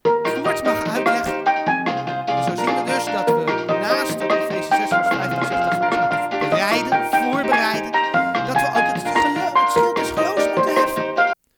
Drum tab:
HH |x-xxx-xxx-xxx-xx|x-xxx-xxx-xxx-xx|x-xxx-xxx-xxx-xx|x-xxx-xxx-xxx-xx|
SD |--r-------r-----|--r-------r-----|--r-------r-----|--r--r----r----r|
BD |o---o---o---o---|o---o---o---o---|o---o---o---o---|o---o---o---o---|

HH |x-xxx-xxx-xxx-xx|x-xxx-xxx-xxx-xx|x-xxx-xxx-xxx-xx|
SD |--r-------r-----|--r-------r-----|--r-------r-----|
BD |o---o---o---o---|o---o---o---o---|o---o---o---o---|